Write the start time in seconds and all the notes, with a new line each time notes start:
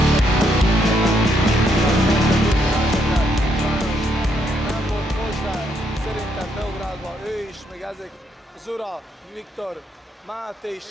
Already playing: D1 D2 A2 D3
0.19 B0 B1 F#2 B2, kick, crash
0.41 snare, crash
0.60 A1 A2 E3 A3, kick, crash
0.81 A1 A2 E3 A3, snare
1.05 snare
1.24 B0 B1 F#2 B2, snare
1.45 D1 D2 A2 D3, snare
1.65 B0 B1 F#2 B2, snare
1.77 snare
1.88 snare
1.98 snare
2.09 D1 D2 A2 D3, snare
2.20 snare
2.31 snare
2.42 snare
2.50 D1 D2 A2 D3, kick, crash
2.73 D1, closed hi-hat
2.93 D1, snare, closed hi-hat
3.16 D1, kick, closed hi-hat
3.37 D1 D2 A2 D3, kick, closed hi-hat
3.59 D2 A2 D3, closed hi-hat
3.81 D1 D2 A2, snare, closed hi-hat
3.85 D3
4.03 D1, closed hi-hat
4.24 D1 D2 A2 D3, kick, closed hi-hat
4.47 D1, closed hi-hat
4.68 G1, snare, closed hi-hat
4.89 kick, closed hi-hat
5.10 D1 D2 A2 D3, kick, closed hi-hat
5.32 D1 D2 A2 D3, closed hi-hat
5.54 D2 A2 D3, snare, closed hi-hat
5.75 B0, closed hi-hat
5.97 C1 C2 G2 C3, kick, closed hi-hat
6.19 C1, closed hi-hat
6.40 C1, snare, closed hi-hat
6.62 C1, kick, closed hi-hat
6.83 C1 C2 G2 C3, kick, closed hi-hat
7.05 C2 G2 C3, closed hi-hat
7.26 C1 C2 G2 C3, snare, closed hi-hat
7.40 snare
7.48 C1, closed hi-hat
7.67 C1 C2 G2 C3, kick, closed hi-hat
7.93 C1, closed hi-hat
8.15 E1, snare, closed hi-hat
8.36 kick, closed hi-hat
8.58 C1 C2 G2 C3, kick, snare
8.71 snare
8.78 C1 C2 G2 C3, mid tom
8.91 mid tom
8.99 C2 G2 C3, kick
9.12 mid tom
9.24 C1, snare
9.35 snare